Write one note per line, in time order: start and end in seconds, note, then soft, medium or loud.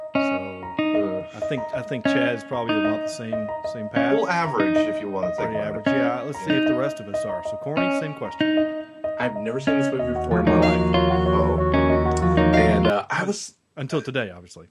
0.15 0.36 C#4 medium
0.15 0.36 D#5 medium
0.63 0.83 A#5 medium
0.79 0.99 D#4 soft
0.95 1.15 D#5 medium
1.42 1.63 D#5 medium
1.57 1.78 A#5 medium
1.73 1.94 D#5 medium
2.05 2.26 C#4 medium
2.05 2.26 D#5 medium
2.53 2.74 A#5 medium
2.69 2.90 D#4 medium
2.85 3.05 D#5 medium
3.32 3.53 D#5 medium
3.48 3.69 A#5 medium
3.64 3.85 D#5 medium
3.96 4.17 C#4 medium
3.96 4.17 D#5 medium
4.44 4.64 A#5 medium
4.60 4.80 D#4 medium
4.76 4.96 D#5 medium
5.23 5.43 D#5 medium
5.38 5.59 A#5 medium
5.55 5.75 D#5 medium
5.86 6.07 C#4 medium
5.86 6.07 D#5 medium
6.34 6.55 A#5 medium
6.50 6.71 D#4 medium
6.66 6.87 D#5 medium
7.14 7.34 D#5 medium
7.29 7.50 A#5 soft
7.45 7.66 D#5 medium
7.77 7.98 C#4 soft
7.77 7.98 D#5 medium
8.25 8.45 A#5 medium
8.41 8.61 D#4 medium
8.57 8.77 D#5 medium
9.04 9.25 D#5 medium
9.20 9.40 A#5 medium
9.36 9.56 D#5 soft
9.67 9.88 C#4 soft
9.67 9.88 D#5 medium
9.99 12.90 D#2 medium
9.99 10.10 F#4 soft
9.99 10.20 D#5 medium
10.14 10.26 F#4 soft
10.14 10.36 F#5 medium
10.30 12.21 F3 soft
10.30 10.41 F#4 soft
10.46 11.73 A#3 medium
10.46 10.67 D#4 soft
10.46 10.57 F#4 soft
10.46 10.68 C#5 medium
10.62 10.73 F#4 soft
10.62 10.83 D#5 soft
10.62 10.74 F5 medium
10.78 10.89 F#4 soft
10.94 11.15 F4 medium
10.94 11.05 F#4 medium
10.94 11.15 C#5 medium
11.10 11.21 F#4 medium
11.10 11.31 F#5 medium
11.26 11.37 F#4 medium
11.26 11.47 C#5 medium
11.42 11.53 F#4 medium
11.58 11.69 F#4 medium
11.58 11.79 C#5 medium
11.74 12.37 A#3 medium
11.74 11.94 C#4 medium
11.74 11.85 F#4 medium
11.74 11.88 D#5 soft
11.90 12.01 F#4 medium
11.90 12.10 D#5 medium
12.05 12.16 F#4 medium
12.05 12.26 F#5 medium
12.21 12.90 F3 medium
12.21 12.32 F#4 medium
12.37 12.90 A#3 medium
12.37 12.58 D#4 soft
12.37 12.48 F#4 medium
12.37 12.58 C#5 medium
12.53 12.64 F#4 medium
12.53 12.74 D#5 medium
12.53 12.65 F5 medium
12.69 12.80 F#4 medium
12.85 12.90 F4 medium
12.85 12.90 F#4 soft
12.85 12.90 C#5 medium